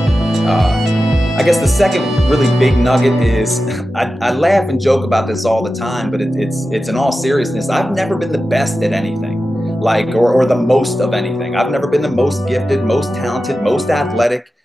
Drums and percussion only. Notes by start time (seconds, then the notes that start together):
0.07 kick
0.34 shaker
0.60 kick
0.87 shaker
1.13 kick
1.39 shaker
1.65 kick
1.92 shaker
2.18 kick
2.44 shaker
2.71 kick
2.97 shaker
3.23 kick
3.50 shaker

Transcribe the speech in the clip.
Uh, i guess the second really big nugget is I, I, laugh and joke about this all the time but it, it's it's in all seriousness. I've never been the best at anything like or, or the most of anything. I've never been the most gifted, most talented, most athletic.